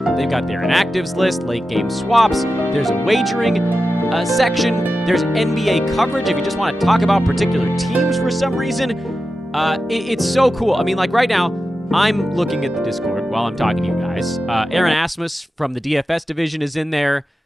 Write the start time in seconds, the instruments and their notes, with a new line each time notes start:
0.06 felt piano F1 F2 F3 C4 D#4 A4 C5 F5
0.62 felt piano F3 C4 D#4 A4 C5 D#5
1.17 felt piano F3 C4 D#4 A4 C5
1.74 felt piano C2 C3 G3 C4 D#4 A#4, string section D#3 A#3 C4 G4
2.30 felt piano G3 C4 D#4 A#4, steel-string acoustic guitar G5
2.58 felt piano D#5
2.85 felt piano G3 C4 D#4 A#4 F5
3.15 felt piano G5
3.43 felt piano A#1 A#2 F3 A#3 D4 F4 A4 D5, string section F3 A4
3.72 steel-string acoustic guitar F5
4.02 felt piano F3 A#3 D4 A4
4.29 steel-string acoustic guitar C5
4.58 felt piano F3 A#3 D4 A4
4.85 steel-string acoustic guitar D5
5.13 felt piano D#2 D#3 G3 D4 D#4 A#4, string section D#3 G4
5.67 felt piano G3 D#4 G4 A#4 C5 D#5
5.71 felt piano A#3
6.24 felt piano G3 D4 D#4 G4 A#4 D5
6.81 felt piano F1 F2 F3 A#3 C4 F4 A#4, string section F3 C4 A#4
7.36 felt piano F1 F2 F3 A3 C4 F4 A4, string section A3 A4
7.94 felt piano F3 A3 C4 A4, steel-string acoustic guitar C5
8.21 felt piano C4 A4
8.47 felt piano A#3 G4
8.52 felt piano D#2 D#3 G3 D#4 A#4, steel-string acoustic guitar D5
8.71 steel-string acoustic guitar F5
9.05 felt piano G3 A#3 D#4 A#4
9.59 felt piano D5
9.64 felt piano G3 A#3 D#4 G4 A#4
10.18 felt piano F1 F2 G3 C4 F4 A4 C5
10.23 felt piano F4
10.75 felt piano G3 C4 F4 A4 F5
11.34 felt piano G3 C4 F4 A4
11.90 felt piano G1 G2 G3 A#3 D4 A4 A#4
12.19 felt piano D4 A#4
12.46 felt piano G3 A#3 D4 A#4, steel-string acoustic guitar C5
12.74 felt piano F4 D5
13.02 felt piano G3 A#3 D4 G4 A#4 D5
13.59 felt piano F1 F2 A3 C4 F4 C5
13.88 felt piano D#4 C5
14.16 felt piano A3 C4 F4 C5, steel-string acoustic guitar C5
14.73 felt piano A3 C4 F4 C5 D#5
14.87 felt piano F5